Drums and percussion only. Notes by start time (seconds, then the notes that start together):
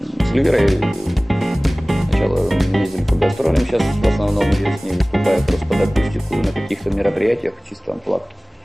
0.20 kick, closed hi-hat
0.44 open hi-hat
0.59 closed hi-hat
0.68 kick, snare, closed hi-hat
0.93 open hi-hat
1.06 snare, closed hi-hat
1.17 kick, closed hi-hat
1.41 open hi-hat
1.54 closed hi-hat
1.64 kick, snare, closed hi-hat
1.89 open hi-hat
2.02 closed hi-hat
2.12 kick, closed hi-hat
2.36 open hi-hat
2.51 closed hi-hat
2.60 kick, snare, closed hi-hat
2.85 open hi-hat
2.97 closed hi-hat
3.08 kick, closed hi-hat
3.32 open hi-hat
3.45 closed hi-hat
3.56 kick, snare, closed hi-hat
3.80 open hi-hat
3.93 closed hi-hat
4.04 kick, closed hi-hat
4.28 open hi-hat
4.42 closed hi-hat
4.52 kick, snare, closed hi-hat
4.77 open hi-hat
4.89 snare, closed hi-hat
5.00 kick, closed hi-hat
5.24 open hi-hat
5.38 closed hi-hat
5.48 kick, snare, closed hi-hat
5.72 open hi-hat
5.85 closed hi-hat
5.96 kick, closed hi-hat
6.19 open hi-hat
6.34 closed hi-hat
6.44 kick, snare, closed hi-hat
6.69 open hi-hat
6.81 closed hi-hat
6.92 kick, closed hi-hat
7.16 open hi-hat
7.30 closed hi-hat
7.39 kick, snare, closed hi-hat
7.64 open hi-hat
7.77 closed hi-hat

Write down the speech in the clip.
с Эльвирой э, сначала ездили по гастролям, сейчас в основном я с ней выступаю просто под акустику на каких-то мероприятиях, чисто анплакт.